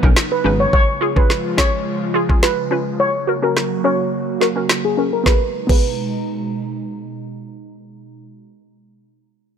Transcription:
Already playing: C#3 F#3 B3 D#4
0.03 B1 C#4 D#4 A#4, kick
0.17 snare
0.32 B4
0.44 G#1 C#4 D#4 B4
0.60 C#5
0.73 F3 G#3 F4 C#5, kick
1.01 F4 G#4
1.16 C#4 F4 G#4 B4, kick
1.30 snare
1.57 C#4 F4 G#4 C#5, kick, snare
2.14 F4 G#4
2.29 C#4 F4 G#4, kick
2.43 B4, snare
2.71 C#4 F4 B4
2.99 F#3 A#3 F#4 C#5
3.27 F#4 A#4
3.42 C#4 F#4 A#4
3.57 cross-stick, snare
3.84 C#4 F#4 A#4 C#5
4.41 F#4 A#4, snare
4.56 C#4 F#4 A#4
4.69 cross-stick, snare
4.85 G#4
4.97 C#4 F#4 A#4
5.13 A#4
5.24 B2 G#3 B3 D#4 G#4 B4 A#5, kick, snare
5.29 A#4
5.67 B3 G#4 B4, kick, crash
5.72 B4

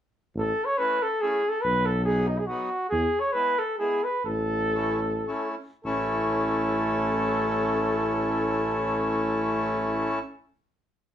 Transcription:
0.35 A1 A4
0.65 C#5
0.78 A3 C#4 E4 B4
1.02 A4
1.21 A3 C#4 E4 G#4
1.49 A4
1.62 B1 B4
1.86 A4
2.05 F#3 B3 D#4 G#4
2.28 D#4
2.39 G#4
2.46 F#3 B3 D#4 F#4
2.90 E2 G#4
3.20 C#5
3.33 G#3 B3 E4 B4
3.59 A4
3.79 G#3 B3 E4 G#4
4.04 B4
4.25 A1 A4
4.75 A3 C#4 E4
5.28 A3 C#4 E4
5.85 A1 A3 C#4 E4 A4

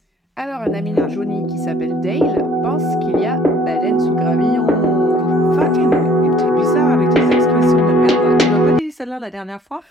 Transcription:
0.35 E3 F#5
0.67 B3, snare
0.94 F#4, snare
1.81 G#4
2.21 snare
2.37 snare
3.14 snare
3.45 snare
4.68 snare
4.84 snare
5.61 snare
5.92 snare
7.16 snare
7.31 snare
8.09 snare
8.40 snare

